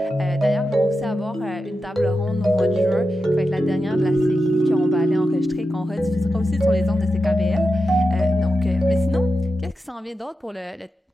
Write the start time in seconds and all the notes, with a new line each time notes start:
Already playing: G#4 C#5 E5
0.11 C#3
0.41 G#3 B4 D#5
0.72 G#4 A#4 C#5
1.03 G#3
1.34 E4
1.65 G#4
1.96 G#2 G#4 B4
2.28 F#3
2.44 B4 D#5
2.59 F#4 G#4 B4
2.76 A4 C#5
2.91 F#3 G#4 B4
3.24 D3 F#4 A4
3.57 F#3 C#4 E4 G#4
3.91 C#3 D#4 F#4
3.98 D#4 F#4
4.06 D#4 F#4
4.13 D#4 F#4
4.20 D#4 F#4
4.25 E3 D#4
4.30 F#4
4.36 D#4 F#4
4.42 D#4 F#4
4.50 D#4 F#4
4.57 D#4 F#4
4.62 C#4 D#4
4.68 F#4
4.72 D#4
4.77 D#4 F#4
4.83 D#4 F#4
4.92 E3 D#4 F#4
5.00 D#4 F#4
5.07 D#4 F#4
5.15 D#4 F#4
5.22 D#4
5.30 C#4
5.63 E3
5.97 E2 F#3 G#3 B4
6.05 E2 F#3 G#3
6.13 F#3 G#3
6.19 E2 F#3
6.24 G#3
6.30 E2 F#3 G#3
6.40 E2 F#3 G#3
6.47 F#3 G#3
6.52 E2 G#3
6.56 F#3
6.61 E2 G#3 C#5
6.66 F#3
6.71 E2 F#3 G#3
6.80 E2 F#3 G#3
6.88 E2 F#3 G#3
6.97 F#3 G#3
7.01 E2 G#3
7.09 E2 F#3
7.13 F#3 G#3
7.21 E2 G#3 D#5
7.25 F#3 G#3
7.32 E2 F#3
7.37 G#3
7.41 E2 F#3
7.45 G#3
7.50 E2 F#3 G#3
7.57 F#3 E5
7.61 E2 G#3
7.67 F#3 G#3
7.74 E2 F#3 G#3
7.88 E2 F#3 B3 F#5
7.98 E2 F#3 B3
8.06 F#3 B3
8.10 E2
8.14 F#3 B3
8.19 E2 F#3 B3 D#5
8.30 E2 F#3 B3
8.39 E2 F#3 B3
8.48 F#3 B3
8.53 E2 B3
8.59 F#3
8.63 E2 B3
8.68 F#3 B3
8.74 E2 F#3
8.79 B3 C#5
8.86 E2 F#3 B3
8.95 E2 F#3 B3
9.04 B3
9.14 E2 F#3 B3 B4